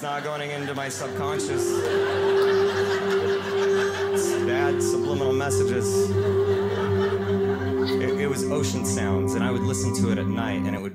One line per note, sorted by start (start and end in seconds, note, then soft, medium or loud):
0.09 10.78 G2 medium
0.09 10.78 G3 medium
0.74 9.27 G4 soft
1.36 1.43 F4 medium
1.41 1.50 D4 soft
1.49 1.83 F4 medium
1.82 1.92 A#4 medium
1.91 3.20 G4 medium
3.21 3.28 A#4 soft
3.27 4.22 G4 medium
4.21 5.19 F4 medium
5.18 8.47 G4 medium
7.15 10.78 C4 soft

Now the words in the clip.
not going into my subconscious. It's bad subliminal messages. It, it was ocean sounds, and I would listen to it at night, and it would